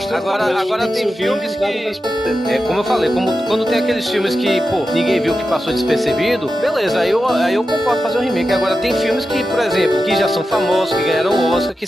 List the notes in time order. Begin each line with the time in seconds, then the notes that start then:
0.00 G3
0.40 F#3
0.80 A3
1.22 D4
2.04 C#4 A4
2.25 B3
2.45 A3 G#4
2.65 G#3
2.86 A3 F#4
3.06 B3
3.27 C#4 E4
3.47 A3
3.67 B3 D4
4.06 C#4 F#4
4.26 B3
4.46 D4 E4
4.67 C#4
4.87 B3 D4
5.07 A3
5.28 G#3 E4
5.48 C#4
5.68 B3 F#4
5.88 A3
6.08 G#3 E4
6.48 D4
6.87 A3 C#4
7.29 B3 E4
7.68 C#4 A4
7.89 D4
8.09 C#4
8.29 B3
8.49 F#3 F#4 D5
8.69 E4
8.90 A3 D4 C#5
9.10 C#4
9.30 G3 D4 B4
9.50 E4
9.71 F#3 F#4 A4
9.91 D4
10.10 G3 E4 G4
10.51 D4 F#4 B4
10.72 E4
10.91 C#4 G4 A4
11.12 F#4
11.31 B3 E4 G4
11.52 D4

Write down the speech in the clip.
Agora- agora tem filmes que- faz pouco tempo. É, como eu falei, como, quando tem aqueles filmes que, pô, ninguém viu que passou despercebido, beleza, aí eu, aí eu concordo fazer um remake. Agora, tem filmes que, por exemplo, que já são famosos, que ganharam o Oscar, que